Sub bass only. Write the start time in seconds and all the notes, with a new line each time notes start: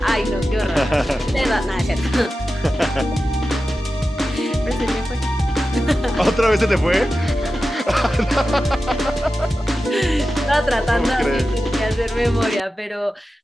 Already playing: D1
0.42 G1
0.68 G1
1.03 D1
1.79 C2
2.40 G1
3.16 C2
3.42 C2
3.77 G1
4.54 F1
4.80 F1
5.14 C2
5.91 F1
6.17 F1
6.51 C2
6.85 F1
7.11 F2
7.28 D1
7.88 A1
8.65 D1
8.91 D1
9.26 A1
10.02 G1
10.28 G1
10.63 D1
11.39 G1
11.65 G1
12.00 D1
12.25 G2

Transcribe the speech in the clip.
Ay, no, qué horror. Nada, es cierto. Pero se me fue. ¿Otra vez se te fue? Estaba tratando de hacer memoria, pero